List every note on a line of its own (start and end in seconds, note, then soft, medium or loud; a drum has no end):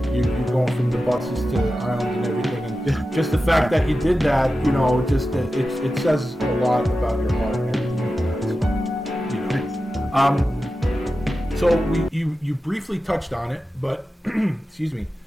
0.00 0.35 B1 loud
0.00 1.47 A3 medium
0.00 1.48 D4 medium
0.00 1.49 F#4 loud
0.00 1.48 C#5 medium
0.00 muted clean electric guitar stroke soft
0.00 snare soft
0.00 closed hi-hat soft
0.00 cabasa soft
0.23 0.47 B3 loud
0.23 0.47 D4 loud
0.23 0.48 F#4 loud
0.23 0.48 A4 loud
0.23 kick loud
0.23 closed hi-hat medium
0.47 1.01 B2 loud
0.47 closed hi-hat soft
0.47 cabasa medium
0.67 muted clean electric guitar stroke soft
0.67 snare loud
0.67 closed hi-hat medium
0.67 cabasa soft
0.92 1.46 B3 medium
0.92 1.46 D4 medium
0.92 1.46 F#4 medium
0.92 1.46 B4 loud
0.92 closed hi-hat soft
0.92 cabasa soft
1.12 1.26 B2 medium
1.12 closed hi-hat medium
1.36 1.49 B1 medium
1.36 closed hi-hat soft
1.36 cabasa medium
1.54 1.71 E1 loud
1.54 4.56 G3 medium
1.54 4.57 A3 medium
1.54 4.57 D4 medium
1.54 4.58 F#5 loud
1.54 kick loud
1.54 closed hi-hat medium
1.54 cabasa soft
1.80 closed hi-hat soft
1.80 cabasa soft
1.99 2.56 D4 loud
1.99 2.56 F#4 loud
1.99 2.56 G4 loud
1.99 2.56 A4 loud
1.99 closed hi-hat medium
2.24 closed hi-hat soft
2.24 cabasa medium
2.44 snare loud
2.44 closed hi-hat medium
2.44 cabasa soft
2.68 closed hi-hat soft
2.68 cabasa soft
2.88 3.03 D1 loud
2.88 closed hi-hat medium
3.12 3.32 D4 medium
3.12 3.32 F#4 medium
3.12 3.32 G4 medium
3.12 3.33 A4 medium
3.12 closed hi-hat soft
3.12 cabasa medium
3.32 3.62 B1 loud
3.32 kick loud
3.32 closed hi-hat medium
3.32 cabasa soft
3.56 muted clean electric guitar stroke soft
3.56 snare soft
3.56 closed hi-hat soft
3.56 cabasa soft
3.76 3.91 E1 loud
3.76 4.00 D4 loud
3.76 4.00 F#4 loud
3.76 4.01 G4 loud
3.76 4.01 A4 loud
3.76 kick loud
3.76 closed hi-hat medium
4.00 4.90 E1 loud
4.00 closed hi-hat soft
4.00 cabasa medium
4.20 muted clean electric guitar stroke soft
4.20 snare loud
4.20 closed hi-hat medium
4.20 cabasa soft
4.44 4.64 D4 medium
4.44 4.64 F#4 medium
4.44 4.65 G4 medium
4.44 4.64 A4 loud
4.44 closed hi-hat soft
4.44 cabasa soft
4.63 6.32 A3 medium
4.63 6.33 C#4 medium
4.63 5.37 C#4 medium
4.63 5.37 E4 medium
4.63 6.33 E4 medium
4.63 5.37 F#4 medium
4.63 6.34 F#4 medium
4.63 5.37 A4 loud
4.63 closed hi-hat medium
4.89 5.02 F#1 medium
4.89 closed hi-hat soft
4.89 cabasa medium
5.09 5.28 F#1 soft
5.09 kick loud
5.09 closed hi-hat medium
5.09 cabasa soft
5.33 5.46 F#1 medium
5.33 closed hi-hat soft
5.33 cabasa soft
5.52 6.09 C#4 loud
5.52 6.09 E4 loud
5.52 6.09 F#4 loud
5.52 6.09 B4 loud
5.52 closed hi-hat medium
5.77 closed hi-hat soft
5.77 cabasa medium
5.97 snare loud
5.97 closed hi-hat medium
5.97 cabasa soft
6.21 closed hi-hat soft
6.21 cabasa soft
6.40 6.56 B1 loud
6.40 8.53 A3 loud
6.40 6.95 B3 medium
6.40 6.95 D4 medium
6.40 8.54 D4 medium
6.40 6.95 F#4 medium
6.40 8.55 F#4 loud
6.40 6.95 A4 loud
6.40 8.54 C#5 medium
6.40 closed hi-hat medium
6.65 closed hi-hat soft
6.65 cabasa medium
6.85 7.41 B1 loud
6.85 kick loud
6.85 closed hi-hat medium
6.85 cabasa soft
7.09 muted clean electric guitar stroke soft
7.09 closed hi-hat soft
7.09 cabasa soft
7.29 7.53 B3 loud
7.29 7.54 D4 loud
7.29 7.54 F#4 loud
7.29 7.54 A4 loud
7.29 kick loud
7.29 closed hi-hat medium
7.53 8.07 B2 loud
7.53 closed hi-hat soft
7.53 cabasa medium
7.74 muted clean electric guitar stroke soft
7.74 snare loud
7.74 closed hi-hat medium
7.74 cabasa soft
7.97 8.52 B3 medium
7.97 8.52 D4 medium
7.97 8.52 F#4 medium
7.97 8.52 A4 medium
7.97 closed hi-hat soft
7.97 cabasa soft
8.18 8.32 E2 medium
8.18 closed hi-hat medium
8.42 8.55 A2 medium
8.42 closed hi-hat soft
8.42 cabasa medium
8.61 8.77 E1 loud
8.61 11.62 G3 medium
8.61 11.63 A3 medium
8.61 11.63 D4 medium
8.61 11.63 F#5 loud
8.61 kick loud
8.61 closed hi-hat medium
8.61 cabasa soft
8.86 closed hi-hat soft
8.86 cabasa soft
9.05 9.62 D4 loud
9.05 9.62 F#4 loud
9.05 9.62 G4 loud
9.05 9.62 A4 loud
9.05 closed hi-hat medium
9.30 closed hi-hat soft
9.30 cabasa medium
9.50 snare loud
9.50 closed hi-hat medium
9.50 cabasa soft
9.74 closed hi-hat soft
9.74 cabasa soft
9.94 10.09 D1 loud
9.94 closed hi-hat medium
10.18 10.38 D4 medium
10.18 10.38 F#4 medium
10.18 10.39 G4 medium
10.18 10.39 A4 medium
10.18 closed hi-hat soft
10.18 cabasa medium
10.38 10.68 B1 loud
10.38 kick loud
10.38 closed hi-hat medium
10.38 cabasa soft
10.62 muted clean electric guitar stroke soft
10.62 snare soft
10.62 closed hi-hat soft
10.62 cabasa soft
10.82 10.97 E1 loud
10.82 11.06 D4 loud
10.82 11.06 F#4 loud
10.82 11.07 G4 loud
10.82 11.07 B4 loud
10.82 kick loud
10.82 closed hi-hat loud
11.06 11.96 E1 loud
11.06 closed hi-hat soft
11.06 cabasa medium
11.27 muted clean electric guitar stroke soft
11.27 snare loud
11.27 closed hi-hat medium
11.27 cabasa soft
11.50 11.70 D4 medium
11.50 11.70 F#4 medium
11.50 11.71 G4 medium
11.50 11.71 A4 loud
11.50 closed hi-hat soft
11.50 cabasa soft
11.69 12.09 A3 medium
11.69 12.09 C#4 medium
11.69 12.09 E4 medium
11.69 12.09 F#4 medium
11.69 12.09 A4 loud
11.69 closed hi-hat medium
11.95 12.08 F#1 medium
11.95 closed hi-hat soft
11.95 cabasa medium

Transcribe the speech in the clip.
You're, you're going from the buses to the island and everything, and yeah. just the fact that you did that, you know, just uh, it it says a lot about your heart and everything like that. Yeah. So, you know. Um, so we you you briefly touched on it, but excuse me.